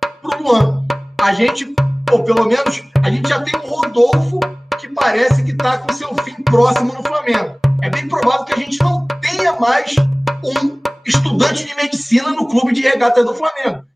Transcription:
0.03 darbuka tek medium
0.32 darbuka tek medium
0.46 darbuka tek soft
0.60 darbuka dum medium
0.90 darbuka tek medium
1.19 darbuka tek medium
1.33 darbuka tek soft
1.48 darbuka tek medium
1.78 darbuka tek medium
1.78 darbuka dum medium
2.08 darbuka tek medium
2.37 darbuka tek medium
2.66 darbuka tek medium
2.96 darbuka dum medium
3.24 darbuka tek medium
3.54 darbuka tek medium
3.68 darbuka tek soft
3.83 darbuka tek medium
4.13 darbuka tek medium
4.13 darbuka dum medium
4.42 darbuka tek medium
4.72 darbuka tek medium
5.01 darbuka tek medium
5.31 darbuka dum medium
5.60 darbuka tek medium
5.89 darbuka tek medium
6.04 darbuka tek soft
6.18 darbuka tek medium
6.47 darbuka tek medium
6.47 darbuka dum medium
6.76 darbuka tek medium
7.05 darbuka tek medium
7.34 darbuka tek medium
7.64 darbuka dum medium
7.79 darbuka tek soft
7.93 darbuka tek medium
8.22 darbuka tek medium
8.52 darbuka tek medium
8.67 darbuka tek soft
8.80 darbuka tek medium
8.80 darbuka dum medium
9.10 darbuka tek medium
9.25 darbuka tek soft
9.39 darbuka tek medium
9.53 darbuka tek soft
9.97 darbuka dum loud
10.12 darbuka tek soft
10.27 darbuka tek medium
10.56 darbuka tek medium
10.85 darbuka tek medium
11.14 darbuka tek medium
11.14 darbuka dum medium
11.43 darbuka tek medium

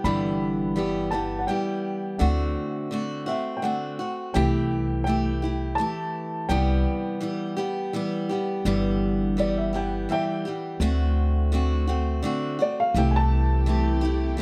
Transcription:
0.04 1.44 G1 medium
0.04 0.77 G2 medium
0.04 0.77 D3 medium
0.04 0.75 E3 medium
0.04 0.75 G3 medium
0.04 0.76 B3 medium
0.04 0.77 G4 medium
0.04 1.16 B5 medium
0.76 1.12 E3 medium
0.76 1.12 G3 medium
0.76 1.11 B3 medium
0.76 1.10 G4 medium
1.11 1.47 E3 soft
1.11 1.48 G3 soft
1.11 1.48 B3 soft
1.11 1.48 G4 medium
1.11 1.42 A5 medium
1.39 1.47 F#5 medium
1.47 2.19 E3 medium
1.47 2.19 G3 medium
1.47 2.20 B3 medium
1.47 2.21 G4 medium
1.47 2.16 G5 medium
2.18 2.55 D2 medium
2.18 2.90 D3 medium
2.18 2.92 A3 medium
2.18 2.92 C4 medium
2.18 2.92 F#4 medium
2.18 2.87 F#5 medium
2.91 3.27 D3 medium
2.91 3.28 A3 medium
2.91 3.27 C4 medium
2.91 3.25 F#4 medium
3.26 3.62 A3 soft
3.26 3.64 C4 soft
3.26 3.63 F#4 soft
3.26 3.58 E5 medium
3.57 3.64 G5 medium
3.62 3.99 D3 soft
3.62 4.00 A3 medium
3.62 3.99 C4 medium
3.62 3.98 F#4 medium
3.62 4.31 F#5 medium
3.99 4.34 A3 soft
3.99 4.36 C4 soft
3.99 4.35 F#4 soft
4.34 5.75 C2 medium
4.34 5.07 C3 medium
4.34 5.06 E3 medium
4.34 5.06 A3 medium
4.34 5.08 E4 medium
4.34 5.09 G4 medium
4.34 5.03 G5 medium
5.04 5.43 E3 medium
5.04 5.43 A3 medium
5.04 5.80 G5 medium
5.08 5.42 E4 medium
5.08 5.41 G4 medium
5.42 5.78 A3 soft
5.42 5.78 E4 medium
5.42 5.79 G4 soft
5.75 6.49 E3 medium
5.75 6.50 A3 soft
5.75 6.51 A5 medium
5.80 6.50 E4 medium
5.80 6.51 G4 medium
6.49 6.84 C2 medium
6.49 7.22 C3 medium
6.49 7.19 E3 medium
6.49 7.20 G3 medium
6.49 7.21 B3 medium
6.49 7.22 G4 medium
6.49 8.25 G5 medium
7.21 7.57 E3 medium
7.21 7.58 G3 medium
7.21 7.57 B3 medium
7.21 7.55 G4 medium
7.57 7.93 G3 soft
7.57 7.94 B3 medium
7.57 7.93 G4 medium
7.93 8.30 E3 medium
7.93 8.30 G3 medium
7.93 8.29 B3 medium
7.93 8.28 G4 medium
8.29 8.65 G3 soft
8.29 8.66 B3 soft
8.29 8.65 G4 medium
8.65 10.05 G1 medium
8.65 9.37 G2 medium
8.65 9.37 D3 medium
8.65 9.36 E3 medium
8.65 9.37 G3 medium
8.65 9.37 B3 medium
8.65 9.38 G4 medium
9.37 9.73 E3 medium
9.37 9.73 G3 medium
9.37 9.73 B3 medium
9.37 9.72 G4 medium
9.37 9.55 D5 medium
9.57 9.73 E5 medium
9.73 10.08 E3 soft
9.73 10.08 G3 soft
9.73 10.10 B3 soft
9.73 10.09 G4 soft
9.73 10.09 G5 medium
10.09 10.45 E3 medium
10.09 10.45 G3 medium
10.09 10.45 B3 medium
10.09 10.44 G4 medium
10.09 10.43 E5 medium
10.09 10.45 G5 medium
10.45 10.80 E3 soft
10.45 10.81 G3 soft
10.45 10.81 B3 soft
10.45 10.81 G4 soft
10.80 12.20 D2 medium
10.80 11.51 D3 medium
10.80 11.52 A3 medium
10.80 11.53 C4 medium
10.80 11.53 F#4 medium
11.52 11.88 D3 medium
11.52 11.88 A3 medium
11.52 11.88 C4 medium
11.52 11.86 F#4 medium
11.87 12.22 A3 soft
11.87 12.24 C4 medium
11.87 12.24 F#4 medium
12.23 12.59 D3 medium
12.23 12.60 A3 medium
12.23 12.59 C4 medium
12.23 12.58 F#4 medium
12.59 12.96 A3 soft
12.59 12.96 C4 soft
12.59 12.95 F#4 soft
12.59 12.78 D5 medium
12.80 12.96 F5 medium
12.94 14.34 C2 loud
12.94 14.41 C3 medium
12.94 13.67 C3 medium
12.94 13.66 E3 medium
12.94 14.41 A3 medium
12.94 13.66 A3 medium
12.94 13.67 E4 medium
12.94 14.41 G4 medium
12.94 13.69 G4 medium
12.94 13.14 G5 medium
13.11 13.15 G#5 medium
13.16 14.41 A5 loud
13.66 14.03 E3 medium
13.66 14.03 A3 medium
13.66 14.02 E4 medium
13.66 14.00 G4 medium
14.01 14.37 A3 medium
14.01 14.38 E4 medium
14.01 14.38 G4 medium
14.37 14.41 E3 medium
14.37 14.41 A3 medium

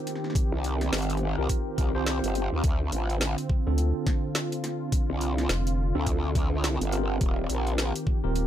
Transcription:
0.00 2.60 D#3 medium
0.00 1.34 C4 medium
0.00 7.17 C4 medium
0.00 1.34 F4 medium
0.00 1.34 G4 medium
0.00 2.60 G4 medium
0.00 1.34 A#4 medium
0.07 snare soft
0.07 closed hi-hat medium
0.15 snare soft
0.24 snare soft
0.30 snare soft
0.35 kick loud
0.35 closed hi-hat medium
0.52 0.91 C2 medium
0.64 closed hi-hat medium
0.81 snare soft
0.81 closed hi-hat soft
0.92 1.36 G1 loud
0.92 snare loud
0.92 closed hi-hat medium
0.98 closed hi-hat medium
1.02 closed hi-hat soft
1.10 closed hi-hat medium
1.12 closed hi-hat soft
1.17 closed hi-hat soft
1.38 1.48 C2 medium
1.38 1.76 C4 medium
1.38 1.76 F4 medium
1.38 1.76 G4 medium
1.38 1.76 A#4 medium
1.49 kick medium
1.49 closed hi-hat medium
1.78 2.21 C2 medium
1.78 1.92 C4 medium
1.78 1.91 F4 medium
1.78 1.91 G4 medium
1.78 1.91 A#4 medium
1.78 kick loud
1.78 closed hi-hat medium
1.95 2.62 C4 medium
1.95 2.62 F4 medium
1.95 2.62 G4 medium
1.95 2.62 C5 loud
2.06 snare loud
2.06 closed hi-hat medium
2.24 2.50 G1 loud
2.24 closed hi-hat medium
2.35 closed hi-hat medium
2.52 2.62 D#2 medium
2.64 2.91 D2 loud
2.64 7.17 D3 medium
2.64 7.17 F4 medium
2.64 kick loud
2.64 closed hi-hat medium
2.92 3.36 A1 medium
2.92 closed hi-hat medium
3.10 closed hi-hat soft
3.21 snare loud
3.21 closed hi-hat medium
3.38 closed hi-hat medium
3.49 kick loud
3.67 3.93 D2 medium
3.67 5.91 C4 medium
3.67 5.91 D4 medium
3.67 5.91 F4 medium
3.67 5.91 A4 medium
3.78 closed hi-hat medium
4.07 kick loud
4.07 snare soft
4.07 closed hi-hat medium
4.35 snare loud
4.35 closed hi-hat medium
4.52 closed hi-hat medium
4.64 snare soft
4.64 closed hi-hat medium
4.92 kick loud
4.92 closed hi-hat medium
5.10 5.48 C2 loud
5.21 closed hi-hat medium
5.38 snare soft
5.38 closed hi-hat soft
5.49 5.93 F1 loud
5.49 snare loud
5.49 closed hi-hat medium
5.67 closed hi-hat medium
5.95 6.54 D2 medium
5.95 6.90 C4 medium
5.95 6.90 D4 medium
5.95 6.90 F4 medium
5.95 6.90 A4 medium
6.07 kick medium
6.07 closed hi-hat medium
6.35 kick loud
6.35 closed hi-hat medium
6.54 6.78 C#2 medium
6.64 snare loud
6.64 closed hi-hat medium
6.81 7.19 G1 loud
6.81 closed hi-hat medium
6.92 8.20 C4 medium
6.92 8.20 F4 medium
6.92 8.20 G4 medium
6.92 8.20 A#4 medium
6.92 closed hi-hat medium
7.21 7.48 D#1 loud
7.21 8.46 D#3 medium
7.21 8.46 C4 medium
7.21 8.46 G4 medium
7.21 kick loud
7.21 closed hi-hat medium
7.50 7.93 A#1 medium
7.50 closed hi-hat medium
7.67 closed hi-hat soft
7.78 snare loud
7.78 closed hi-hat medium
7.96 closed hi-hat medium
8.07 kick loud
8.24 8.46 D#1 loud
8.24 8.46 C4 medium
8.24 8.46 F4 medium
8.24 8.46 G4 medium
8.24 8.46 A#4 medium
8.36 closed hi-hat medium

